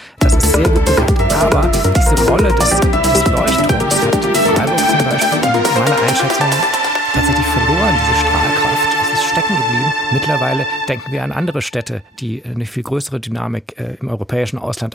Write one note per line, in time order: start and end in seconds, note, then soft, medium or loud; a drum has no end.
0.21 1.08 D3 medium
0.21 0.28 D4 loud
0.21 1.94 D4 medium
0.21 1.08 E4 medium
0.21 1.07 A4 medium
0.21 0.31 E5 medium
0.21 kick loud
0.21 closed hi-hat medium
0.21 riser medium
0.21 shaker soft
0.32 0.41 D2 medium
0.32 0.36 E4 loud
0.32 0.42 A4 medium
0.32 0.41 A4 medium
0.32 closed hi-hat medium
0.32 shaker soft
0.43 0.51 D2 loud
0.43 0.53 A4 medium
0.43 0.47 A4 loud
0.43 0.53 A4 medium
0.43 open hi-hat loud
0.43 shaker medium
0.54 0.62 D2 medium
0.54 0.61 D5 loud
0.54 cross-stick medium
0.54 closed hi-hat medium
0.54 shaker soft
0.65 0.74 A4 medium
0.65 0.72 E5 medium
0.65 kick loud
0.65 cross-stick medium
0.65 closed hi-hat medium
0.65 shaker soft
0.76 0.84 D2 medium
0.76 0.85 A4 medium
0.76 0.80 D5 medium
0.76 closed hi-hat medium
0.76 shaker soft
0.87 0.95 D2 loud
0.87 0.94 D4 loud
0.87 0.96 C5 medium
0.87 open hi-hat medium
0.87 shaker medium
0.97 1.06 D2 medium
0.97 1.02 E4 loud
0.97 1.07 G4 medium
0.97 cross-stick medium
0.97 closed hi-hat medium
0.97 shaker soft
1.08 1.94 G3 medium
1.08 2.81 F4 medium
1.08 1.18 G4 medium
1.08 1.13 G4 loud
1.08 1.18 G4 medium
1.08 1.94 A#4 medium
1.08 kick loud
1.08 closed hi-hat medium
1.08 shaker soft
1.19 1.28 G2 medium
1.19 1.26 A#4 loud
1.19 1.87 E5 medium
1.19 1.87 E5 loud
1.19 closed hi-hat medium
1.19 shaker soft
1.30 1.38 G1 loud
1.30 1.37 D5 medium
1.30 open hi-hat loud
1.30 shaker medium
1.41 1.49 G1 medium
1.41 1.45 A#4 medium
1.41 closed hi-hat medium
1.41 shaker soft
1.52 1.59 D4 loud
1.52 kick loud
1.52 cross-stick medium
1.52 closed hi-hat medium
1.52 shaker soft
1.63 1.71 G1 medium
1.63 1.67 F4 loud
1.63 closed hi-hat medium
1.63 shaker soft
1.73 1.82 G1 loud
1.73 1.78 G4 loud
1.73 open hi-hat medium
1.73 shaker medium
1.84 1.93 G2 medium
1.84 1.91 A#4 loud
1.84 closed hi-hat medium
1.84 shaker soft
1.95 2.81 A#3 medium
1.95 3.67 C4 medium
1.95 2.05 F5 medium
1.95 2.02 F5 medium
1.95 2.05 F5 loud
1.95 kick loud
1.95 closed hi-hat medium
1.95 shaker soft
2.06 2.14 A#1 medium
2.06 2.15 A#4 medium
2.06 2.16 A#4 medium
2.06 2.10 C5 medium
2.06 closed hi-hat medium
2.06 shaker soft
2.17 2.25 A#1 loud
2.17 2.24 C4 loud
2.17 2.26 A#4 medium
2.17 open hi-hat loud
2.17 shaker medium
2.28 2.36 A#1 medium
2.28 2.32 F4 loud
2.28 cross-stick medium
2.28 closed hi-hat medium
2.28 shaker soft
2.39 2.48 A#4 medium
2.39 2.43 A#4 loud
2.39 2.48 A#4 medium
2.39 kick loud
2.39 cross-stick medium
2.39 closed hi-hat medium
2.39 shaker soft
2.50 2.58 A#1 medium
2.50 2.59 A#4 medium
2.50 2.57 C5 loud
2.50 closed hi-hat medium
2.50 shaker soft
2.60 2.69 A#1 loud
2.60 2.70 D5 medium
2.60 2.67 F5 medium
2.60 open hi-hat medium
2.60 shaker medium
2.71 2.80 A#1 medium
2.71 2.81 G4 medium
2.71 2.76 C5 medium
2.71 closed hi-hat medium
2.71 shaker soft
2.82 3.68 C3 medium
2.82 2.89 C4 loud
2.82 3.68 D4 medium
2.82 3.68 E4 medium
2.82 2.92 G4 medium
2.82 kick loud
2.82 closed hi-hat medium
2.82 shaker soft
2.93 3.01 C2 medium
2.93 2.97 D4 loud
2.93 3.60 E5 medium
2.93 3.61 E5 loud
2.93 closed hi-hat medium
2.93 shaker soft
3.04 3.12 C2 loud
3.04 3.08 E4 loud
3.04 open hi-hat loud
3.04 shaker medium
3.15 3.23 C2 medium
3.15 3.22 G4 loud
3.15 closed hi-hat medium
3.15 shaker soft
3.26 3.33 C5 medium
3.26 kick loud
3.26 closed hi-hat medium
3.26 shaker soft
3.37 3.45 C2 medium
3.37 3.41 G4 medium
3.37 closed hi-hat medium
3.37 shaker soft
3.48 3.56 C2 loud
3.48 3.54 C4 loud
3.48 open hi-hat loud
3.48 shaker medium
3.58 3.67 G1 medium
3.58 3.63 D4 loud
3.58 closed hi-hat medium
3.58 shaker soft
3.69 4.55 G3 medium
3.69 5.41 D4 medium
3.69 4.55 F4 medium
3.69 3.73 G4 loud
3.69 4.55 A#4 medium
3.69 3.79 G5 loud
3.69 kick loud
3.69 closed hi-hat medium
3.69 shaker soft
3.80 3.88 G1 medium
3.80 3.90 G4 medium
3.80 3.87 A#4 loud
3.80 closed hi-hat soft
3.80 shaker soft
3.91 3.99 G1 loud
3.91 4.00 G4 medium
3.91 3.98 D5 medium
3.91 open hi-hat loud
3.91 shaker medium
4.02 4.10 G1 medium
4.02 4.06 A#4 medium
4.02 closed hi-hat soft
4.02 shaker soft
4.13 4.20 D4 loud
4.13 4.22 G4 medium
4.13 kick loud
4.13 closed hi-hat medium
4.13 shaker soft
4.23 4.32 G1 medium
4.23 4.28 F4 loud
4.23 4.33 G4 medium
4.23 closed hi-hat medium
4.23 shaker soft
4.34 4.43 G1 loud
4.34 4.39 G4 loud
4.34 4.44 E5 medium
4.34 4.44 E5 loud
4.34 open hi-hat medium
4.34 shaker medium
4.45 4.54 G1 medium
4.45 4.55 A4 medium
4.45 4.52 A#4 loud
4.45 closed hi-hat medium
4.45 shaker soft
4.56 5.42 D3 medium
4.56 5.42 E4 medium
4.56 5.42 A4 medium
4.56 4.66 A4 medium
4.56 4.63 E5 medium
4.56 kick loud
4.56 closed hi-hat medium
4.56 shaker soft
4.67 4.75 D1 medium
4.67 4.71 D5 medium
4.67 5.34 G5 loud
4.67 5.35 G5 loud
4.67 closed hi-hat medium
4.67 shaker soft
4.78 4.86 D2 loud
4.78 4.85 D4 loud
4.78 open hi-hat loud
4.78 shaker medium
4.89 4.97 D2 medium
4.89 4.93 E4 loud
4.89 closed hi-hat soft
4.89 shaker soft
5.00 5.04 A4 loud
5.00 kick loud
5.00 closed hi-hat medium
5.00 shaker soft
5.10 5.19 D2 medium
5.10 5.17 D5 loud
5.10 closed hi-hat medium
5.10 shaker soft
5.21 5.30 D2 loud
5.21 5.28 E5 medium
5.21 open hi-hat loud
5.21 shaker medium
5.32 5.41 D1 medium
5.32 5.36 D5 medium
5.32 closed hi-hat medium
5.32 shaker soft
5.43 6.29 A#3 medium
5.43 5.50 C4 loud
5.43 6.94 C4 medium
5.43 6.29 F4 medium
5.43 5.53 F5 loud
5.43 kick loud
5.43 closed hi-hat medium
5.43 shaker soft
5.54 5.62 A#1 medium
5.54 5.58 F4 loud
5.54 5.63 A#4 medium
5.54 5.64 A#4 medium
5.54 closed hi-hat medium
5.54 shaker soft
5.65 5.73 A#1 loud
5.65 5.74 A#4 medium
5.65 5.69 A#4 loud
5.65 5.74 A#4 medium
5.65 kick loud
5.65 open hi-hat loud
5.65 shaker medium
5.76 5.84 A#1 medium
5.76 5.83 C5 loud
5.76 closed hi-hat soft
5.76 shaker soft
5.87 5.96 A#4 medium
5.87 5.94 F5 medium
5.87 kick loud
5.87 closed hi-hat medium
5.87 shaker soft
5.97 6.06 A#1 medium
5.97 6.07 A#4 medium
5.97 6.02 C5 medium
5.97 closed hi-hat soft
5.97 shaker soft
6.08 6.17 A#1 loud
6.08 6.15 C4 loud
6.08 6.18 G5 medium
6.08 kick loud
6.08 open hi-hat medium
6.08 shaker medium
6.19 6.28 A#1 medium
6.19 6.23 F4 loud
6.19 6.28 G4 medium
6.19 6.29 G4 medium
6.19 closed hi-hat medium
6.19 shaker soft
6.30 6.95 C3 medium
6.30 6.94 D4 medium
6.30 6.95 E4 medium
6.30 6.34 E4 loud
6.30 6.39 G4 medium
6.30 6.40 G4 medium
6.30 kick loud
6.30 closed hi-hat medium
6.30 shaker soft
6.41 6.49 C2 medium
6.41 6.48 G4 loud
6.41 6.94 A5 loud
6.41 kick loud
6.41 closed hi-hat medium
6.41 shaker soft
6.52 6.60 G1 loud
6.52 6.59 C5 medium
6.52 kick loud
6.52 open hi-hat loud
6.52 shaker medium
6.63 6.71 C2 medium
6.63 6.67 G4 medium
6.63 kick medium
6.63 closed hi-hat medium
6.63 shaker soft
6.73 6.80 C4 loud
6.73 kick loud
6.73 closed hi-hat medium
6.73 shaker soft
6.84 6.93 G1 medium
6.84 6.89 D4 loud
6.84 kick loud
6.84 closed hi-hat medium
6.84 shaker soft
6.95 8.44 D2 loud
6.95 10.85 D3 medium
6.95 7.36 D4 medium
6.95 10.85 D4 medium
6.95 10.85 F4 medium
6.95 10.85 A4 loud
6.95 10.84 A5 loud
6.95 10.84 A5 medium
6.95 kick loud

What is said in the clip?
Das ist sehr gut bekannt. Aber diese Rolle des, des Leuchtturms hat Freiburg zum Beispiel in meiner Einschätzung tatsächlich verloren, diese Strahlkraft. Es ist stecken geblieben. Mittlerweile denken wir an andere Städte, die eine viel größere Dynamik äh, im europäischen Ausland,